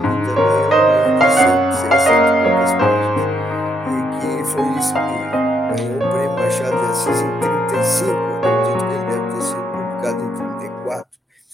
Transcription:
0.04 G#2
0.36 D#3 A#4 C#5
0.71 D#4 C5 D#5
1.05 C4
1.21 C#5 F5
1.37 F#2 C#5 F#5
1.74 C#3
1.91 C#5 F5
2.06 A#3 A#4 D#5
2.44 F#3 A#4 C#5
2.79 G#2 G#4 C5
3.16 D#3
3.51 D#4
3.86 C4
4.23 D#3
4.58 C4 G#5
4.77 F#5
4.95 D#4 F5
5.33 C4 D#5
5.69 A#2
6.01 F3 C#5
6.37 A#2 C5
6.72 F3 A#4
7.06 A#2 C#4 F4 G#4
7.41 F3 A#4
7.74 A#2 C5
8.08 A#4
8.43 A#2 F#4 G#4 C#5
8.75 F#3
9.07 A#3
9.40 C#4
9.74 F#3
10.07 A#3
10.40 C#4

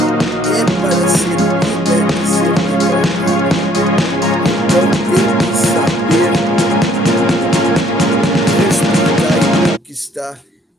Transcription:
Already playing: D#2 F#3 A#3 D#4 F#4 C5 D#5 F5, riser
0.08 closed hi-hat
0.20 kick, snare, closed hi-hat
0.32 D#2 A#3 D#4 F#4 D#5 F5, closed hi-hat
0.44 open hi-hat
0.56 closed hi-hat
0.66 C#2 F3 G#3 C#4 F4 G#4 C#5 F5 G#5, kick, snare, closed hi-hat
0.79 closed hi-hat
0.91 open hi-hat
1.03 C#2 G#3 C#4 F4 C#5 G#5, closed hi-hat
1.15 kick, snare, closed hi-hat
1.27 C#2 G#3 C#4 F4 C#5 F5, closed hi-hat
1.37 F3 G#3 C#4 F4, open hi-hat
1.50 closed hi-hat
1.62 C#2 G#3 C#4 F4 C#5 D#5, kick, snare, closed hi-hat
1.74 closed hi-hat
1.86 C#2 G#3 C#4 F4 C#5 D#5, open hi-hat
2.09 kick, snare, closed hi-hat
2.21 C#2 G#3 C#4 F4 C#5 D#5, closed hi-hat
2.33 open hi-hat
2.45 closed hi-hat
2.55 C#2 F3 G#3 C#4 F4 C#5 F5, kick, snare, closed hi-hat
2.68 closed hi-hat
2.80 open hi-hat
2.92 C#2 G#3 C#4 F4 C#5 G#5, closed hi-hat
3.04 kick, snare, closed hi-hat
3.15 C#2 G#3 C#4 F4 C#5 F5, closed hi-hat
3.26 F3 G#3 C#4 F4, open hi-hat
3.39 closed hi-hat
3.51 G#3 C#4 F4 C#5 D#5, kick, snare, closed hi-hat
3.63 closed hi-hat
3.75 C#2 G#3 C#4 F4 C#5 D#5, open hi-hat
3.87 closed hi-hat
3.98 kick, snare, closed hi-hat
4.10 C#2 G#3 C#4 F4 C#5 G#5, closed hi-hat
4.22 A#1 G#3 C#4 F4 C#5 A#5, open hi-hat
4.34 closed hi-hat
4.44 A#2 G#3 A#3 C#4 F4 A#4 F5, kick, snare, closed hi-hat, cabasa
4.58 closed hi-hat
4.69 snare, open hi-hat, cabasa
4.81 A#1 G#3 C#4 F4 A#4 G#5, closed hi-hat, cabasa
4.93 kick, snare, closed hi-hat, cabasa
5.04 A#1 G#3 C#4 F4 A#4 F5, closed hi-hat, cabasa
5.15 A#2 G#3 A#3 C#4 F4, snare, open hi-hat, cabasa
5.28 closed hi-hat, cabasa
5.39 A#2 G#3 A#3 C#4 F4 A#4 F5, kick, snare, closed hi-hat, cabasa
5.52 closed hi-hat, cabasa
5.64 snare, open hi-hat, cabasa
5.75 A#1 G#3 C#4 F4 A#4 G#5, closed hi-hat, cabasa
5.87 kick, snare, closed hi-hat, cabasa
5.99 A#1 G#3 C#4 F4 A#4 F5, closed hi-hat
6.10 A#2 G#3 A#3 C#4 F4, snare, open hi-hat, cabasa
6.23 closed hi-hat, cabasa
6.33 A#2 G#3 A#3 C#4 F4 A#4 F5, kick, snare, closed hi-hat, cabasa
6.46 closed hi-hat
6.58 snare, open hi-hat, cabasa
6.70 A#1 G#3 C#4 F4 A#4 G#5, closed hi-hat, cabasa
6.82 kick, snare, closed hi-hat, cabasa
6.93 A#1 G#3 C#4 F4 A#4 F5, closed hi-hat, cabasa
7.04 A#2 G#3 A#3 C#4 F4, snare, open hi-hat, cabasa
7.17 closed hi-hat, cabasa
7.28 A#2 G#3 A#3 C#4 F4 A#4 F5, kick, snare, closed hi-hat, cabasa
7.41 closed hi-hat, cabasa
7.53 snare, open hi-hat, cabasa
7.64 A#1 G#3 C#4 F4 A#4 G#5, closed hi-hat, cabasa
7.76 kick, snare, closed hi-hat, cabasa
7.88 A#1 G#3 C#4 F4 A#4 F5, closed hi-hat
7.99 A#2 G#3 A#3 C#4 F4, snare, open hi-hat, cabasa
8.12 closed hi-hat, cabasa
8.22 A#2 F#3 G#3 A#3 C#4 F4 A#4 C#5 F5, kick, snare, closed hi-hat, cabasa
8.35 snare, closed hi-hat
8.47 snare, open hi-hat, cabasa
8.59 G#3 C#4 F4 A#4 G#5, snare, closed hi-hat, cabasa
8.69 A#2 G#3 A#3 C#4 F4 A#4 F5, kick, snare, closed hi-hat, cabasa
8.83 snare, closed hi-hat, cabasa
8.94 snare, open hi-hat, cabasa
9.06 G#3 C#4 F4 A#4 G#5, snare, closed hi-hat, cabasa
9.17 A#2 G#3 A#3 C#4 F4 A#4 F5, kick, snare, closed hi-hat, cabasa
9.30 snare, closed hi-hat, cabasa
9.42 snare, open hi-hat, cabasa
9.53 G#3 C#4 F4 A#4 G#5, snare, closed hi-hat, cabasa
9.64 A#2 G#3 A#3 C#4 F4 A#4 F5, kick, snare, closed hi-hat, cabasa

